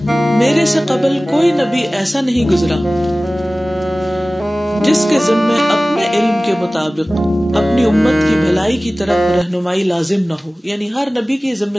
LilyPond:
<<
  \new Staff \with { instrumentName = "Tine electric piano" } { \time 6/8 \key ees \minor \tempo 4. = 51 <d aes bes d' fes' f'>2. | <ees, ees aes bes des' fes' f'>2. | <f aes bes d' ees' f'>2. | <ees, f aes bes des' f'>2. | }
  \new Staff \with { instrumentName = "Tenor saxophone" } { \clef bass \time 6/8 \key ees \minor bes8 aes8 ges8 f4 r8 | r8 f8 ges4. aes8 | aes8 d'8 d'8 bes4 r8 | r8 des8 ees4 r8 f8 | }
>>